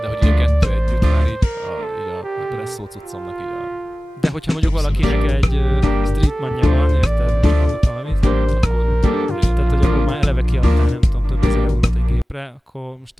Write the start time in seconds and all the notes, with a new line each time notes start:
Already playing: D5
0.07 D2 A2
0.21 D2 F3 A3 D4 F4, kick, closed hi-hat
0.48 D2 A2, closed hi-hat
0.62 A1 C5, kick, cross-stick, closed hi-hat
0.87 D2 A2, closed hi-hat
1.01 D2 F3 A3 D4 F4, kick, open hi-hat
1.27 D2 A2, muted clean electric guitar stroke, closed hi-hat
1.42 A#4, kick, crash
1.83 A4
2.24 G4
3.04 F4
4.24 snare
4.49 snare
4.63 G1, kick, crash
4.89 G2 D3
5.03 A1 G3 A#3 D4 G4 A#4, kick, closed hi-hat
5.29 G2 D3, closed hi-hat
5.43 A#1, kick, cross-stick, closed hi-hat
5.48 G4
5.69 G2 D3
5.82 G1 G3 A#3 D4 G4 A#4, kick, cross-stick, closed hi-hat
6.08 G2 D3 G4 A#4, closed hi-hat
6.23 kick, closed hi-hat
6.27 A4
6.49 D2 A2
6.62 D2 F3 A3 D4 F4 A4, kick, closed hi-hat
6.67 C5
6.88 D2 A2, closed hi-hat
7.03 A1 D5, kick, cross-stick, closed hi-hat
7.28 D2 A2, closed hi-hat
7.43 D2 F3 A3 D4 F4 A4, kick, open hi-hat
7.68 D2 A2 F4 A4, muted clean electric guitar stroke, closed hi-hat
7.83 D5, kick, closed hi-hat
8.08 G1 G2 D3
8.23 A1 G3 A#3 D4 G4 A#4 C5, kick, closed hi-hat
8.48 G2 D3, closed hi-hat
8.63 A#1 A#4, kick, cross-stick, closed hi-hat
8.88 G2 D3
9.03 G3 A#3 D4 G4 A4 A#4, kick, closed hi-hat
9.28 G2 D3 F4 G4 A#4, closed hi-hat
9.42 A#1, kick, closed hi-hat
9.69 A#2
9.83 A1 F3 A#3 D4 F4 A#4, kick, closed hi-hat
10.09 A#2, closed hi-hat
10.23 A#1, kick, cross-stick, closed hi-hat
10.48 A#2, closed hi-hat
10.63 D2 F3 A#3 D4 F4 A#4, kick, open hi-hat
10.88 A#2 F4 A#4, muted clean electric guitar stroke, closed hi-hat
11.03 G1, kick, closed hi-hat
11.29 G2 D3
11.42 A1 G3 A#3 D4 G4 A#4, kick, closed hi-hat
11.69 G2 D3, closed hi-hat
11.83 A#1, kick, cross-stick, closed hi-hat
12.09 G2 D3